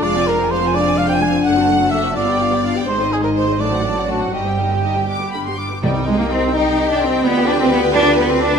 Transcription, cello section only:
X:1
M:6/8
L:1/16
Q:3/8=84
K:Cm
V:1 name="Cello section"
F,,12 | ^F,,6 G,,6 | A,,6 =A,,6 | G,,8- G,,2 z2 |
G,2 A, B, C2 E3 D C2 | =B,2 D C B,2 D2 B, C D2 |]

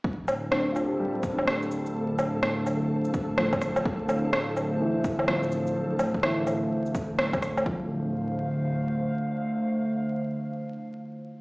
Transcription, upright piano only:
X:1
M:4/4
L:1/16
Q:"Swing 16ths" 1/4=126
K:Dm
V:1 name="Upright piano"
z4 [CD] F G2 G, C D6- | D6- D z4 z F,4- | F,8 E,4 F,4- | F,4 E,12- |
E, z12 z3 | z16 |]
V:2 name="Upright piano" clef=bass
z16 | z16 | z16 | z16 |
F,16- | F,16 |]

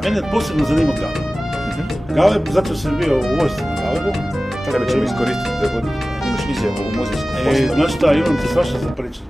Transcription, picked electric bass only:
X:1
M:4/4
L:1/8
Q:1/4=160
K:Gphr
V:1 name="Picked electric bass" clef=bass
E,,3 B,,,3 B,,,2- | B,,,3 E,,2 B,,, A,,,2- | A,,,3 E,,3 G,,2- | G,,3 =B,,2 D,, C,,2- |
C,,3 G,,3 D,,2- | D,,3 G,,,2 =B,,, C,,2 |]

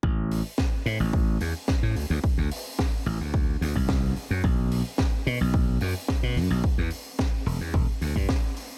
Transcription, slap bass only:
X:1
M:4/4
L:1/16
Q:1/4=109
K:Ador
V:1 name="Slap bass" clef=bass
A,,,3 z3 A,, A,,,3 E,, z2 A,, D,, D,, | z D,, z4 A,,, D,,3 D,, C,,3 z F,, | B,,,3 z3 B,, B,,,3 F,, z2 B,, F,, B,,, | z E,, z4 E,,, E,, E,,, z D,, G,, z4 |]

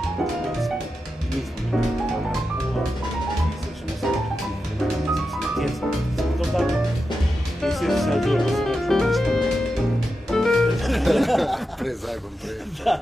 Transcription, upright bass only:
X:1
M:4/4
L:1/8
Q:"Swing" 1/4=234
K:C#dor
V:1 name="Upright bass" clef=bass
=F,,2 _E,,2 A,,, z =D,,2 | D,,2 C,,2 A,,,2 F,,,2 | G,,,2 =A,,,2 B,,,2 ^B,,,2 | C,, z D,, z E,,2 G,,2 |
=A,,2 =G,,2 ^G,,2 D,,2 | =G,,2 (3E,, =D,, B,,, D,, z B,,,2 | C,,2 G,,,2 A,,,2 =D,,2 | [K:Eb] E,,2 F,,2 G,,2 A,,2 |
B,,2 F,, z E,,2 B,,,2 | A,,, z G,,,2 B,,,2 A,,, z | G,,, z B,,,2 C,,2 =E,,2 |]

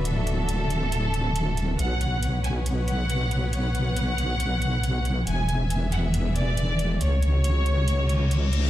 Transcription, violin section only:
X:1
M:4/4
L:1/16
Q:"Swing 16ths" 1/4=138
K:Bdor
V:1 name="Violin section"
A16 | f6 g3 z f6 | f16 | g6 f3 z d6 |
c16 |]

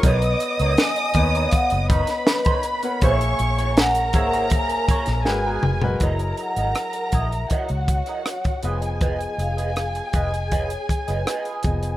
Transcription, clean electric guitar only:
X:1
M:4/4
L:1/16
Q:1/4=80
K:F#mix
V:1 name="Clean electric guitar"
[DAc] z2 [DAc] z2 [DAc] [DAc] z2 [DAc] z2 [DAc] z2 | [EGc] z2 [EGc] z2 [EGc] [EGc] z2 [EGc] z2 [B,FA] z2 | [EAd] z2 [EAd] z2 [EAd] z [EAd] z2 [EAd] z2 [^EBd] z | [^EBd] z2 [EBd] z2 [EBd] z [EBd] z2 [EBd] [EBd]2 z2 |]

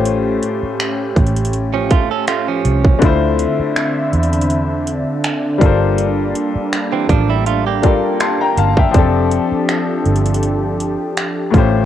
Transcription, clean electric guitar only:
X:1
M:4/4
L:1/16
Q:"Swing 16ths" 1/4=81
K:F
V:1 name="Clean electric guitar"
z8 z [^E,^C] [A,^E] [CA] [A,E] [E,C]3 | z16 | z4 z [E,C] [F,D] [G,E] [A,F] [B,G]6 z | z16 |]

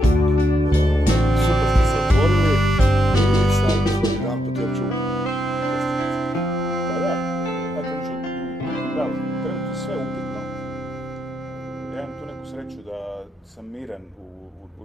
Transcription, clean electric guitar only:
X:1
M:6/8
L:1/16
Q:3/8=55
K:C
V:1 name="Clean electric guitar"
D,2 D2 A2 ^F2 A2 E F | G,2 D2 c2 G,2 B2 G2 | C,2 D2 E2 c2 D2 E2 | F,2 C2 F2 A2 C2 F2 |
[C,E,G,DEc]12- | [C,E,G,DEc]12 |]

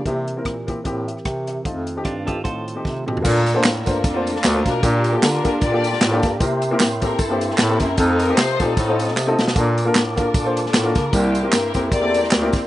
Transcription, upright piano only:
X:1
M:4/4
L:1/16
Q:"Swing" 1/4=152
K:Bb
V:1 name="Upright piano"
[B,C=EG]2 z [B,CEB]2 z [B,CEG] z [B,CEG]2 z6 | [A,CEF]2 z [A,CEG]2 z [A,CEG] z [A,CEF]2 z [A,CEG]2 z [A,CEG] z | [B,DFAB]2 z [B,DFAc]2 z [B,DFAc]2 z [B,DFAc]2 z2 [B,DFAc]2 z | [B,DFGB]2 z [B,DFGA]2 z [B,DFGA]2 z [B,DFGA]2 z2 [B,DFGA]2 z |
[B,C=EGB]2 z [B,CEGB]2 z [B,CEGA]2 z [B,CEGc]2 z2 [B,CEGB]2 z | [A,CEFA]2 z [A,CEFG]2 z [A,CEFG]2 z [A,CEFc]2 z2 [A,CEFA]2 z | [B,DFAB]2 z [B,DFAB]2 z [B,DFAB]2 z [B,DFAc]2 z2 [B,DFAB]2 z | [B,C=EGB]2 z [B,CEGB]2 z [B,CEGc]2 z [B,CEGA]2 z2 [B,CEGB]2 z |]
V:2 name="Upright piano"
C,6 z4 [G=e]2 [Bg]2 [Ge]2- | [G=e]2 z12 z2 | B,,6 z8 z2 | B,,6 z8 z2 |
C,6 z8 z2 | z16 | B,,6 z8 z2 | C,6 z8 z2 |]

